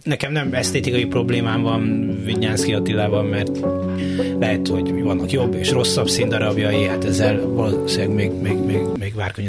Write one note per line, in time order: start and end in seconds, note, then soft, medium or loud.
0.45 2.03 F#2 soft
0.63 0.91 F#3 soft
0.80 1.08 C#3 soft
0.96 1.25 C#4 soft
1.15 1.44 F#3 soft
1.35 1.63 C#4 soft
1.53 1.82 C#3 soft
1.71 2.00 F#3 soft
1.91 2.08 C#4 soft
2.08 3.61 F#2 soft
2.27 2.54 F#3 soft
2.34 2.60 F#4 medium
2.44 2.71 C#3 soft
2.59 2.88 C#4 soft
2.59 3.12 A4 medium
2.78 3.05 F#3 soft
2.97 3.24 C#4 soft
3.12 3.41 C#3 soft
3.12 3.64 B4 medium
3.31 3.58 F#3 soft
3.48 3.75 C#4 soft
3.63 5.16 F#2 soft
3.63 4.16 C#5 medium
3.82 4.09 F#3 soft
4.00 4.27 C#3 soft
4.18 4.46 C#4 soft
4.18 4.69 B4 medium
4.35 4.62 F#3 soft
4.52 4.79 C#4 soft
4.70 4.97 C#3 soft
4.70 5.20 A4 medium
4.89 5.15 F#3 soft
5.04 5.20 C#4 soft
5.22 6.70 F#2 soft
5.38 5.64 F#3 soft
5.44 5.70 F#4 medium
5.53 5.80 C#3 soft
5.68 5.97 C#4 soft
5.68 6.20 A4 medium
5.87 6.14 F#3 soft
6.05 6.32 C#4 soft
6.21 6.49 C#3 soft
6.21 6.72 B4 medium
6.40 6.67 F#3 soft
6.57 6.83 C#4 soft
6.73 8.22 F#2 soft
6.73 7.24 C#5 medium
6.90 7.17 F#3 soft
7.07 7.34 C#3 soft
7.24 7.52 C#4 soft
7.24 7.75 B4 medium
7.42 7.69 F#3 soft
7.58 7.85 C#4 soft
7.72 8.01 C#3 soft
7.72 8.24 A4 medium
7.90 8.18 F#3 soft
8.08 8.25 C#4 soft
8.24 8.96 F#2 soft
8.41 8.69 F#3 soft
8.50 8.76 F#4 medium
8.59 8.86 C#3 soft
8.74 8.96 C#4 soft
8.74 8.96 A4 medium
8.91 8.96 F#3 soft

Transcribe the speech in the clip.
Nekem nem esztétikai problémám van Vigyánszki Attilával, mert lehet, hogy vannak jobb és rosszabb színdarabjai, hát ezzel valószínűleg még, még, még, még Várkonyi